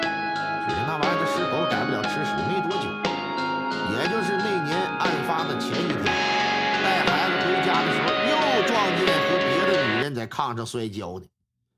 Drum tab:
CC |------------|------------|------------|x-----------|
RD |------------|------------|------------|--x-x-x-x-x-|
HH |x-x-x-x-x-x-|x-x-x-x-x-x-|x-x-x-x-x---|------------|
SD |------o-----|------o-----|------o---o-|------o-----|
FT |------------|------------|-----------o|------------|
BD |o-----------|o-----------|o---o-------|o-----------|

CC |------------|
RD |x-x-x-x-x-x-|
HH |------------|
SD |------o-----|
FT |------------|
BD |o-----------|